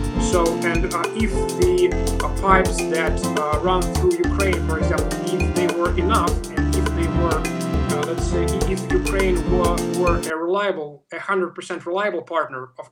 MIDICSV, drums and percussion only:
0, 0, Header, 1, 2, 480
1, 0, Start_track
1, 0, Tempo, 582524
1, 1334, Time_signature, 4, 2, 24, 8
1, 8489, End_track
2, 0, Start_track
2, 0, Title_t, "Drums"
2, 32, Note_on_c, 9, 82, 34
2, 114, Note_off_c, 9, 82, 0
2, 267, Note_on_c, 9, 36, 91
2, 270, Note_on_c, 9, 46, 47
2, 272, Note_on_c, 9, 82, 69
2, 349, Note_off_c, 9, 36, 0
2, 352, Note_off_c, 9, 46, 0
2, 354, Note_off_c, 9, 82, 0
2, 377, Note_on_c, 9, 46, 61
2, 380, Note_on_c, 9, 82, 51
2, 460, Note_off_c, 9, 46, 0
2, 462, Note_off_c, 9, 82, 0
2, 511, Note_on_c, 9, 46, 31
2, 513, Note_on_c, 9, 82, 33
2, 593, Note_off_c, 9, 46, 0
2, 595, Note_off_c, 9, 82, 0
2, 616, Note_on_c, 9, 36, 60
2, 618, Note_on_c, 9, 75, 69
2, 698, Note_off_c, 9, 36, 0
2, 700, Note_off_c, 9, 75, 0
2, 751, Note_on_c, 9, 46, 46
2, 753, Note_on_c, 9, 82, 62
2, 834, Note_off_c, 9, 46, 0
2, 836, Note_off_c, 9, 82, 0
2, 857, Note_on_c, 9, 37, 100
2, 857, Note_on_c, 9, 46, 55
2, 857, Note_on_c, 9, 75, 80
2, 859, Note_on_c, 9, 82, 52
2, 939, Note_off_c, 9, 37, 0
2, 939, Note_off_c, 9, 46, 0
2, 939, Note_off_c, 9, 75, 0
2, 942, Note_off_c, 9, 82, 0
2, 987, Note_on_c, 9, 36, 109
2, 990, Note_on_c, 9, 37, 33
2, 990, Note_on_c, 9, 46, 33
2, 992, Note_on_c, 9, 82, 32
2, 1070, Note_off_c, 9, 36, 0
2, 1072, Note_off_c, 9, 37, 0
2, 1072, Note_off_c, 9, 46, 0
2, 1074, Note_off_c, 9, 82, 0
2, 1228, Note_on_c, 9, 46, 45
2, 1230, Note_on_c, 9, 82, 58
2, 1310, Note_off_c, 9, 46, 0
2, 1312, Note_off_c, 9, 82, 0
2, 1334, Note_on_c, 9, 46, 62
2, 1335, Note_on_c, 9, 36, 125
2, 1336, Note_on_c, 9, 82, 54
2, 1337, Note_on_c, 9, 60, 85
2, 1416, Note_off_c, 9, 46, 0
2, 1418, Note_off_c, 9, 36, 0
2, 1418, Note_off_c, 9, 82, 0
2, 1420, Note_off_c, 9, 60, 0
2, 1465, Note_on_c, 9, 46, 35
2, 1468, Note_on_c, 9, 82, 35
2, 1548, Note_off_c, 9, 46, 0
2, 1550, Note_off_c, 9, 82, 0
2, 1703, Note_on_c, 9, 60, 60
2, 1706, Note_on_c, 9, 46, 47
2, 1708, Note_on_c, 9, 82, 71
2, 1786, Note_off_c, 9, 60, 0
2, 1788, Note_off_c, 9, 46, 0
2, 1791, Note_off_c, 9, 82, 0
2, 1813, Note_on_c, 9, 37, 93
2, 1813, Note_on_c, 9, 46, 54
2, 1815, Note_on_c, 9, 82, 55
2, 1895, Note_off_c, 9, 37, 0
2, 1895, Note_off_c, 9, 46, 0
2, 1897, Note_off_c, 9, 82, 0
2, 1949, Note_on_c, 9, 82, 37
2, 2031, Note_off_c, 9, 82, 0
2, 2186, Note_on_c, 9, 36, 92
2, 2186, Note_on_c, 9, 46, 47
2, 2187, Note_on_c, 9, 60, 94
2, 2188, Note_on_c, 9, 82, 69
2, 2269, Note_off_c, 9, 36, 0
2, 2269, Note_off_c, 9, 46, 0
2, 2269, Note_off_c, 9, 60, 0
2, 2271, Note_off_c, 9, 82, 0
2, 2294, Note_on_c, 9, 46, 55
2, 2294, Note_on_c, 9, 75, 62
2, 2296, Note_on_c, 9, 82, 52
2, 2376, Note_off_c, 9, 46, 0
2, 2376, Note_off_c, 9, 75, 0
2, 2378, Note_off_c, 9, 82, 0
2, 2428, Note_on_c, 9, 46, 31
2, 2430, Note_on_c, 9, 82, 34
2, 2510, Note_off_c, 9, 46, 0
2, 2512, Note_off_c, 9, 82, 0
2, 2530, Note_on_c, 9, 60, 62
2, 2612, Note_off_c, 9, 60, 0
2, 2668, Note_on_c, 9, 46, 46
2, 2670, Note_on_c, 9, 82, 63
2, 2750, Note_off_c, 9, 46, 0
2, 2752, Note_off_c, 9, 82, 0
2, 2774, Note_on_c, 9, 37, 109
2, 2774, Note_on_c, 9, 46, 59
2, 2777, Note_on_c, 9, 82, 56
2, 2857, Note_off_c, 9, 37, 0
2, 2857, Note_off_c, 9, 46, 0
2, 2859, Note_off_c, 9, 82, 0
2, 2905, Note_on_c, 9, 36, 102
2, 2910, Note_on_c, 9, 82, 33
2, 2913, Note_on_c, 9, 60, 92
2, 2988, Note_off_c, 9, 36, 0
2, 2992, Note_off_c, 9, 82, 0
2, 2995, Note_off_c, 9, 60, 0
2, 3146, Note_on_c, 9, 46, 43
2, 3148, Note_on_c, 9, 82, 64
2, 3228, Note_off_c, 9, 46, 0
2, 3231, Note_off_c, 9, 82, 0
2, 3256, Note_on_c, 9, 46, 59
2, 3256, Note_on_c, 9, 60, 98
2, 3258, Note_on_c, 9, 82, 60
2, 3338, Note_off_c, 9, 46, 0
2, 3339, Note_off_c, 9, 60, 0
2, 3340, Note_off_c, 9, 82, 0
2, 3386, Note_on_c, 9, 46, 31
2, 3389, Note_on_c, 9, 82, 35
2, 3469, Note_off_c, 9, 46, 0
2, 3471, Note_off_c, 9, 82, 0
2, 3493, Note_on_c, 9, 36, 64
2, 3576, Note_off_c, 9, 36, 0
2, 3625, Note_on_c, 9, 46, 50
2, 3625, Note_on_c, 9, 75, 63
2, 3627, Note_on_c, 9, 60, 62
2, 3627, Note_on_c, 9, 82, 75
2, 3707, Note_off_c, 9, 46, 0
2, 3707, Note_off_c, 9, 75, 0
2, 3709, Note_off_c, 9, 82, 0
2, 3710, Note_off_c, 9, 60, 0
2, 3733, Note_on_c, 9, 37, 98
2, 3733, Note_on_c, 9, 46, 52
2, 3735, Note_on_c, 9, 82, 50
2, 3815, Note_off_c, 9, 37, 0
2, 3815, Note_off_c, 9, 46, 0
2, 3817, Note_off_c, 9, 82, 0
2, 3869, Note_on_c, 9, 82, 36
2, 3951, Note_off_c, 9, 82, 0
2, 4104, Note_on_c, 9, 36, 105
2, 4104, Note_on_c, 9, 46, 49
2, 4106, Note_on_c, 9, 60, 91
2, 4106, Note_on_c, 9, 82, 72
2, 4186, Note_off_c, 9, 36, 0
2, 4187, Note_off_c, 9, 46, 0
2, 4189, Note_off_c, 9, 60, 0
2, 4189, Note_off_c, 9, 82, 0
2, 4210, Note_on_c, 9, 46, 56
2, 4213, Note_on_c, 9, 82, 53
2, 4293, Note_off_c, 9, 46, 0
2, 4295, Note_off_c, 9, 82, 0
2, 4344, Note_on_c, 9, 46, 32
2, 4346, Note_on_c, 9, 82, 31
2, 4427, Note_off_c, 9, 46, 0
2, 4429, Note_off_c, 9, 82, 0
2, 4449, Note_on_c, 9, 60, 67
2, 4451, Note_on_c, 9, 75, 59
2, 4532, Note_off_c, 9, 60, 0
2, 4534, Note_off_c, 9, 75, 0
2, 4583, Note_on_c, 9, 46, 44
2, 4585, Note_on_c, 9, 82, 73
2, 4666, Note_off_c, 9, 46, 0
2, 4668, Note_off_c, 9, 82, 0
2, 4690, Note_on_c, 9, 37, 106
2, 4690, Note_on_c, 9, 46, 55
2, 4690, Note_on_c, 9, 75, 77
2, 4692, Note_on_c, 9, 82, 59
2, 4772, Note_off_c, 9, 37, 0
2, 4772, Note_off_c, 9, 46, 0
2, 4772, Note_off_c, 9, 75, 0
2, 4775, Note_off_c, 9, 82, 0
2, 4823, Note_on_c, 9, 37, 35
2, 4823, Note_on_c, 9, 60, 97
2, 4824, Note_on_c, 9, 36, 109
2, 4825, Note_on_c, 9, 82, 33
2, 4906, Note_off_c, 9, 36, 0
2, 4906, Note_off_c, 9, 37, 0
2, 4906, Note_off_c, 9, 60, 0
2, 4908, Note_off_c, 9, 82, 0
2, 5064, Note_on_c, 9, 46, 42
2, 5067, Note_on_c, 9, 82, 66
2, 5147, Note_off_c, 9, 46, 0
2, 5149, Note_off_c, 9, 82, 0
2, 5169, Note_on_c, 9, 60, 92
2, 5172, Note_on_c, 9, 36, 117
2, 5172, Note_on_c, 9, 46, 57
2, 5175, Note_on_c, 9, 82, 61
2, 5251, Note_off_c, 9, 60, 0
2, 5255, Note_off_c, 9, 36, 0
2, 5255, Note_off_c, 9, 46, 0
2, 5257, Note_off_c, 9, 82, 0
2, 5305, Note_on_c, 9, 46, 30
2, 5307, Note_on_c, 9, 82, 37
2, 5388, Note_off_c, 9, 46, 0
2, 5390, Note_off_c, 9, 82, 0
2, 5545, Note_on_c, 9, 46, 48
2, 5547, Note_on_c, 9, 82, 75
2, 5550, Note_on_c, 9, 60, 71
2, 5627, Note_off_c, 9, 46, 0
2, 5630, Note_off_c, 9, 82, 0
2, 5633, Note_off_c, 9, 60, 0
2, 5655, Note_on_c, 9, 37, 99
2, 5655, Note_on_c, 9, 46, 48
2, 5657, Note_on_c, 9, 82, 54
2, 5737, Note_off_c, 9, 37, 0
2, 5737, Note_off_c, 9, 46, 0
2, 5739, Note_off_c, 9, 82, 0
2, 5788, Note_on_c, 9, 82, 37
2, 5871, Note_off_c, 9, 82, 0
2, 6025, Note_on_c, 9, 36, 105
2, 6028, Note_on_c, 9, 46, 44
2, 6029, Note_on_c, 9, 60, 110
2, 6030, Note_on_c, 9, 82, 76
2, 6107, Note_off_c, 9, 36, 0
2, 6110, Note_off_c, 9, 46, 0
2, 6112, Note_off_c, 9, 60, 0
2, 6113, Note_off_c, 9, 82, 0
2, 6137, Note_on_c, 9, 46, 53
2, 6137, Note_on_c, 9, 75, 58
2, 6139, Note_on_c, 9, 82, 56
2, 6219, Note_off_c, 9, 46, 0
2, 6219, Note_off_c, 9, 75, 0
2, 6221, Note_off_c, 9, 82, 0
2, 6269, Note_on_c, 9, 46, 28
2, 6271, Note_on_c, 9, 82, 35
2, 6351, Note_off_c, 9, 46, 0
2, 6354, Note_off_c, 9, 82, 0
2, 6375, Note_on_c, 9, 60, 68
2, 6457, Note_off_c, 9, 60, 0
2, 6507, Note_on_c, 9, 46, 41
2, 6509, Note_on_c, 9, 82, 71
2, 6589, Note_off_c, 9, 46, 0
2, 6591, Note_off_c, 9, 82, 0
2, 6617, Note_on_c, 9, 37, 99
2, 6617, Note_on_c, 9, 46, 55
2, 6619, Note_on_c, 9, 82, 57
2, 6699, Note_off_c, 9, 37, 0
2, 6699, Note_off_c, 9, 46, 0
2, 6701, Note_off_c, 9, 82, 0
2, 6738, Note_on_c, 9, 60, 88
2, 6745, Note_on_c, 9, 36, 117
2, 6750, Note_on_c, 9, 82, 37
2, 6821, Note_off_c, 9, 60, 0
2, 6827, Note_off_c, 9, 36, 0
2, 6832, Note_off_c, 9, 82, 0
2, 6989, Note_on_c, 9, 46, 40
2, 6991, Note_on_c, 9, 82, 69
2, 7071, Note_off_c, 9, 46, 0
2, 7073, Note_off_c, 9, 82, 0
2, 7095, Note_on_c, 9, 46, 53
2, 7098, Note_on_c, 9, 82, 60
2, 7099, Note_on_c, 9, 60, 93
2, 7178, Note_off_c, 9, 46, 0
2, 7180, Note_off_c, 9, 82, 0
2, 7181, Note_off_c, 9, 60, 0
2, 7229, Note_on_c, 9, 46, 32
2, 7231, Note_on_c, 9, 82, 35
2, 7311, Note_off_c, 9, 46, 0
2, 7313, Note_off_c, 9, 82, 0
2, 7333, Note_on_c, 9, 36, 61
2, 7416, Note_off_c, 9, 36, 0
2, 7459, Note_on_c, 9, 60, 72
2, 7470, Note_on_c, 9, 46, 45
2, 7470, Note_on_c, 9, 75, 61
2, 7473, Note_on_c, 9, 82, 72
2, 7541, Note_off_c, 9, 60, 0
2, 7553, Note_off_c, 9, 46, 0
2, 7553, Note_off_c, 9, 75, 0
2, 7555, Note_off_c, 9, 82, 0
2, 7577, Note_on_c, 9, 37, 92
2, 7577, Note_on_c, 9, 46, 51
2, 7579, Note_on_c, 9, 82, 55
2, 7660, Note_off_c, 9, 37, 0
2, 7660, Note_off_c, 9, 46, 0
2, 7662, Note_off_c, 9, 82, 0
2, 7713, Note_on_c, 9, 82, 38
2, 7795, Note_off_c, 9, 82, 0
2, 7945, Note_on_c, 9, 36, 105
2, 7949, Note_on_c, 9, 46, 44
2, 7949, Note_on_c, 9, 60, 101
2, 7951, Note_on_c, 9, 82, 76
2, 8028, Note_off_c, 9, 36, 0
2, 8031, Note_off_c, 9, 46, 0
2, 8031, Note_off_c, 9, 60, 0
2, 8033, Note_off_c, 9, 82, 0
2, 8056, Note_on_c, 9, 46, 53
2, 8058, Note_on_c, 9, 82, 54
2, 8139, Note_off_c, 9, 46, 0
2, 8141, Note_off_c, 9, 82, 0
2, 8188, Note_on_c, 9, 46, 29
2, 8190, Note_on_c, 9, 82, 34
2, 8270, Note_off_c, 9, 46, 0
2, 8273, Note_off_c, 9, 82, 0
2, 8295, Note_on_c, 9, 60, 68
2, 8298, Note_on_c, 9, 75, 61
2, 8378, Note_off_c, 9, 60, 0
2, 8381, Note_off_c, 9, 75, 0
2, 8432, Note_on_c, 9, 46, 42
2, 8434, Note_on_c, 9, 82, 71
2, 8489, Note_off_c, 9, 46, 0
2, 8489, Note_off_c, 9, 82, 0
2, 8489, End_track
0, 0, End_of_file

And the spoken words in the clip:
So and uh, if the uh, pipes that uh, run through Ukraine, for example, if they were enough and if they were uh, let's say if Ukraine were, were a reliable, a hundred percent reliable partner, of